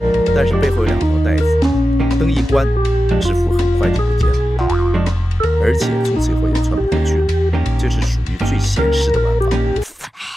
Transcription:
0.00 0.10 A#1 medium
0.00 0.46 F3 medium
0.00 0.47 G#3 medium
0.00 0.47 D4 medium
0.00 0.27 A#4 medium
0.14 0.21 A#1 soft
0.14 ride soft
0.26 0.97 F1 medium
0.26 0.51 A#4 loud
0.26 ride medium
0.51 0.62 F3 medium
0.51 0.63 G#3 medium
0.51 0.63 D4 medium
0.51 0.78 G4 medium
0.63 cross-stick medium
0.63 hi-hat pedal medium
0.63 ride medium
0.78 1.02 F4 medium
0.86 0.99 D#3 medium
0.86 0.99 A#3 medium
0.86 0.99 C#4 medium
0.86 0.99 G4 medium
0.86 ride soft
1.01 1.71 D#2 medium
1.01 1.40 D#4 medium
1.01 ride soft
1.38 1.62 A#4 loud
1.38 hi-hat pedal medium
1.38 ride medium
1.62 2.34 C#4 medium
1.62 snare medium
1.62 ride medium
1.74 2.45 A#1 medium
2.00 2.11 D#3 medium
2.00 2.11 A#3 medium
2.00 2.11 C#4 medium
2.00 2.12 G4 medium
2.11 cross-stick medium
2.11 hi-hat pedal medium
2.11 ride medium
2.36 snare soft
2.36 ride soft
2.49 3.19 A#1 medium
2.49 2.76 G#4 medium
2.49 ride medium
2.77 3.21 G4 medium
2.85 hi-hat pedal soft
2.85 ride medium
3.09 3.22 F3 medium
3.09 3.22 G#3 medium
3.09 3.22 D4 medium
3.09 ride soft
3.22 3.93 F1 medium
3.22 3.47 F4 medium
3.22 ride soft
3.50 3.95 F4 medium
3.59 cross-stick medium
3.59 hi-hat pedal medium
3.59 ride medium
3.83 3.95 F3 medium
3.83 3.96 G#3 medium
3.83 3.96 D4 medium
3.83 ride soft
3.95 4.30 A#1 medium
3.95 4.21 G#4 medium
3.95 ride medium
4.21 4.57 G#4 medium
4.21 kick medium
4.21 ride medium
4.33 4.68 B1 medium
4.33 hi-hat pedal medium
4.61 4.94 F4 medium
4.69 5.40 F1 medium
4.69 ride medium
4.94 5.06 F3 medium
4.94 5.06 G#3 medium
4.94 5.06 D4 medium
5.06 cross-stick medium
5.06 hi-hat pedal soft
5.06 ride medium
5.31 ride soft
5.40 5.78 D#2 medium
5.40 5.45 A4 medium
5.40 ride soft
5.44 5.83 A#4 medium
5.80 6.16 A#2 medium
5.80 6.04 D#3 medium
5.80 6.04 A#3 medium
5.80 6.04 C#4 medium
5.80 6.15 G4 medium
5.80 6.04 G4 medium
5.80 hi-hat pedal medium
5.80 ride medium
6.05 ride medium
6.16 6.76 A#1 medium
6.16 6.52 D#4 medium
6.53 6.80 D#4 medium
6.53 cross-stick medium
6.53 hi-hat pedal medium
6.53 ride medium
6.78 6.86 A#1 soft
6.78 7.49 G4 medium
6.92 7.27 D#2 medium
6.92 7.14 D#3 medium
6.92 7.15 A#3 medium
6.92 7.15 C#4 medium
6.92 7.15 G4 medium
6.92 ride medium
7.28 7.63 E2 medium
7.28 hi-hat pedal soft
7.28 ride medium
7.53 8.01 D#3 medium
7.53 8.01 A#3 medium
7.53 8.01 C#4 medium
7.53 8.01 G4 medium
7.66 8.24 A#1 medium
7.66 ride medium
8.02 cross-stick medium
8.02 hi-hat pedal soft
8.02 ride medium
8.26 8.34 A#1 soft
8.26 ride soft
8.39 8.75 G1 medium
8.39 8.63 D#3 medium
8.39 8.63 A#3 medium
8.39 8.63 C#4 medium
8.39 8.63 G4 medium
8.39 ride soft
8.64 ride soft
8.76 9.12 C#2 medium
8.76 8.99 D#3 soft
8.76 9.00 A#3 soft
8.76 9.00 C#4 soft
8.76 9.00 G4 soft
8.76 9.15 A#4 loud
8.76 hi-hat pedal medium
8.76 ride medium
9.01 ride soft
9.14 9.72 A#1 medium
9.14 9.38 A#4 loud
9.14 ride medium
9.41 9.78 G4 medium
9.51 9.74 D#3 soft
9.51 9.74 A#3 medium
9.51 9.74 C#4 medium
9.51 9.75 G4 medium
9.51 cross-stick medium
9.51 hi-hat pedal medium
9.51 ride medium
9.76 9.82 A#1 soft
9.76 9.84 G#4 medium
9.76 ride soft

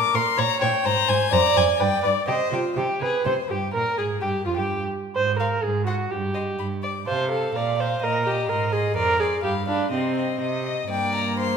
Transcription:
0.00 0.40 A#4 medium
0.00 0.17 D6 loud
0.14 0.22 A#2 medium
0.14 0.23 A#4 medium
0.14 0.40 C6 medium
0.38 0.46 A#2 medium
0.38 0.46 C#5 medium
0.38 0.86 C#5 medium
0.38 0.61 A#5 loud
0.61 0.70 A#2 medium
0.61 0.69 C#5 medium
0.61 0.87 G5 medium
0.85 0.93 G#2 medium
0.85 0.93 C5 medium
0.85 1.32 C5 medium
0.85 1.11 A#5 loud
1.08 1.17 G#2 medium
1.08 1.16 C5 medium
1.08 1.34 G#5 loud
1.32 1.40 F2 medium
1.32 1.40 C5 medium
1.32 1.79 D5 medium
1.32 1.58 A#5 loud
1.56 1.64 F2 medium
1.56 1.64 C5 medium
1.56 1.82 G#5 medium
1.79 1.88 G2 medium
1.79 1.87 B4 medium
1.79 2.27 D5 medium
1.79 2.03 G5 loud
2.03 2.12 G2 medium
2.03 2.11 B4 medium
2.03 2.28 D5 medium
2.28 2.36 C3 medium
2.28 2.36 G4 medium
2.28 2.76 C5 medium
2.28 2.52 D#5 medium
2.52 2.60 C3 medium
2.52 2.78 F4 medium
2.52 2.61 G4 medium
2.77 2.85 C3 medium
2.77 3.03 G4 medium
2.77 3.00 G4 medium
3.01 3.09 C3 medium
3.01 3.25 G#4 medium
3.01 3.26 B4 medium
3.25 3.34 C3 medium
3.25 3.33 C5 medium
3.25 3.52 C5 medium
3.25 3.34 C5 medium
3.50 3.73 G2 soft
3.50 3.58 G4 medium
3.50 3.74 G4 soft
3.50 3.73 G4 medium
3.73 3.82 A#2 medium
3.73 3.99 A#4 medium
3.73 3.98 A#4 medium
3.73 4.00 A#4 medium
3.98 4.21 G#2 soft
3.98 4.21 G#4 medium
3.98 4.06 G#4 soft
3.98 4.22 G#4 soft
4.22 4.30 G2 medium
4.22 4.44 G4 medium
4.22 4.30 G4 medium
4.22 4.47 G4 medium
4.45 4.59 F2 soft
4.45 4.50 F4 medium
4.45 4.59 F4 medium
4.45 4.57 F4 medium
4.57 4.81 G2 soft
4.57 4.80 G4 medium
4.57 4.81 G4 soft
4.57 4.81 G4 medium
5.16 5.55 G#2 medium
5.16 5.37 C5 medium
5.39 5.65 A#4 medium
5.39 5.47 F5 medium
5.39 5.48 C6 soft
5.63 6.03 G#2 medium
5.63 5.86 G#4 medium
5.87 6.12 F#4 medium
5.87 5.95 F#5 soft
5.87 5.94 C6 soft
6.11 6.51 G2 medium
6.11 6.83 G4 medium
6.34 6.42 D#5 soft
6.34 6.43 C6 soft
6.59 7.00 G2 soft
6.59 6.67 B5 soft
6.83 6.91 D5 soft
6.83 7.07 D6 soft
7.07 7.50 C3 medium
7.07 7.30 C5 medium
7.07 7.31 F5 medium
7.07 7.31 A5 soft
7.31 7.58 A4 medium
7.31 7.54 F5 soft
7.31 7.54 A5 soft
7.55 7.97 A#2 soft
7.55 7.82 D5 medium
7.55 7.78 F5 soft
7.55 7.77 A#5 soft
7.78 8.05 C5 medium
7.78 8.02 F5 soft
7.78 8.01 A#5 soft
8.02 8.44 A#2 medium
8.02 8.28 A#4 medium
8.02 8.26 D#5 medium
8.02 8.25 A#5 soft
8.25 8.51 G4 medium
8.25 8.49 D#5 soft
8.25 8.48 A#5 soft
8.49 8.91 G#2 medium
8.49 8.74 A#4 medium
8.49 8.72 D#5 soft
8.49 8.72 C6 medium
8.72 8.96 G#4 medium
8.72 8.96 D#5 medium
8.72 8.95 C6 medium
8.96 9.38 F2 medium
8.96 9.21 A#4 medium
8.96 9.19 D5 medium
8.96 9.19 C6 medium
9.20 9.43 G#4 medium
9.20 9.43 D5 medium
9.20 9.43 C6 soft
9.43 9.86 G2 medium
9.43 9.52 G4 medium
9.43 9.67 F5 medium
9.43 9.67 B5 medium
9.67 9.91 D4 medium
9.67 9.91 F5 soft
9.67 9.92 B5 soft
9.91 10.35 C3 medium
9.91 10.40 C4 medium
9.91 10.15 D#5 soft
9.91 10.16 C6 soft
10.16 10.40 D#5 soft
10.16 10.41 C6 soft
10.40 10.84 C3 soft
10.40 10.65 D#5 soft
10.40 10.87 D#5 medium
10.66 10.90 D#5 soft
10.90 11.56 G2 medium
10.90 11.56 A#3 medium
10.90 11.35 D5 medium
10.90 11.14 G5 medium
11.15 11.38 A#5 medium
11.39 11.56 C5 medium
11.39 11.56 C6 medium

